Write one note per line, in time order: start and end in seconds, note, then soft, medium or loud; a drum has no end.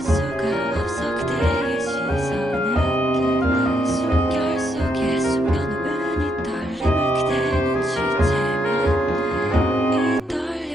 0.04 0.27 C#3 soft
0.04 0.18 C#3 medium
0.04 0.70 C#4 soft
0.04 0.77 C#4 medium
0.04 0.71 F4 soft
0.04 0.51 G#4 medium
0.04 frame drum medium
0.28 0.49 C3 soft
0.28 0.54 C3 medium
0.51 0.72 A#2 soft
0.51 0.74 A#2 medium
0.51 0.72 A#4 medium
0.71 0.94 G#2 soft
0.71 0.96 G#2 medium
0.71 1.38 C#4 soft
0.71 1.39 F4 soft
0.71 1.42 G#4 medium
0.71 frame drum soft
0.76 1.42 F4 medium
0.96 1.18 A#2 medium
0.96 1.17 A#2 medium
0.96 frame drum soft
1.19 1.39 C3 soft
1.19 1.41 C3 medium
1.19 frame drum soft
1.38 2.05 A#2 medium
1.38 2.10 A#2 medium
1.38 2.70 A#3 soft
1.38 2.71 C#4 soft
1.38 2.71 F4 soft
1.38 1.63 A#4 medium
1.42 2.77 C#4 medium
1.42 frame drum medium
1.62 1.86 C#5 medium
1.86 2.11 F5 medium
2.08 2.72 C#3 soft
2.08 2.77 C#3 medium
2.08 2.54 G5 medium
2.08 frame drum soft
2.31 frame drum soft
2.53 2.75 F5 medium
2.53 frame drum soft
2.73 3.39 C3 medium
2.73 3.43 C3 medium
2.73 4.05 C4 soft
2.73 4.10 C4 medium
2.73 4.06 D#4 soft
2.73 3.20 D#5 medium
2.73 frame drum medium
3.20 3.41 D#5 medium
3.41 4.06 A#2 medium
3.41 4.12 A#2 medium
3.41 3.67 F5 medium
3.41 frame drum soft
3.65 4.09 D#5 medium
3.65 frame drum soft
3.89 frame drum soft
4.07 4.78 G#2 medium
4.07 4.74 G#2 medium
4.07 4.74 G#3 soft
4.07 4.75 C4 soft
4.07 4.77 C4 medium
4.07 4.76 D#4 soft
4.07 4.54 D#5 medium
4.12 frame drum medium
4.56 4.66 C#5 medium
4.75 5.43 C3 soft
4.75 5.43 G#3 soft
4.75 5.43 C4 soft
4.75 5.44 D#4 soft
4.75 5.23 C5 medium
4.79 5.48 C3 medium
4.79 5.49 C4 medium
4.79 frame drum soft
5.02 frame drum soft
5.24 5.34 A#4 medium
5.24 frame drum soft
5.45 6.61 C#3 medium
5.45 6.57 C#3 soft
5.45 6.78 G#3 soft
5.45 6.79 C#4 soft
5.45 6.79 F4 soft
5.45 6.64 F4 medium
5.45 6.59 G#4 medium
5.45 frame drum medium
6.16 frame drum soft
6.39 frame drum soft
6.62 frame drum soft
6.80 8.15 C3 medium
6.80 8.13 C4 medium
6.80 8.14 D#4 medium
6.80 8.14 G4 medium
6.80 7.47 G4 medium
6.80 7.26 D#5 loud
6.84 8.15 C3 medium
6.84 frame drum medium
7.29 7.51 C#5 medium
7.51 8.20 G4 medium
7.51 7.74 C5 medium
7.51 frame drum soft
7.74 7.95 G#4 medium
7.74 frame drum medium
7.96 8.18 A#4 medium
7.96 frame drum medium
8.14 9.49 C#3 medium
8.14 9.50 C#3 medium
8.14 8.81 G#3 medium
8.14 8.82 C#4 medium
8.14 8.83 F4 medium
8.14 8.84 F4 medium
8.19 8.66 G#4 medium
8.19 frame drum medium
8.65 8.86 A#4 medium
8.82 9.49 G#3 medium
8.82 9.50 C#4 medium
8.82 9.50 F4 medium
8.82 9.54 F4 medium
8.82 frame drum medium
8.87 9.54 G#4 loud
9.08 frame drum medium
9.31 frame drum soft
9.50 10.20 G#2 medium
9.50 10.15 G#3 medium
9.50 10.16 C4 medium
9.50 10.19 C4 medium
9.50 10.18 D#4 medium
9.50 9.99 D#5 loud
9.54 frame drum medium
9.98 10.19 C#5 loud
10.16 10.20 G#3 medium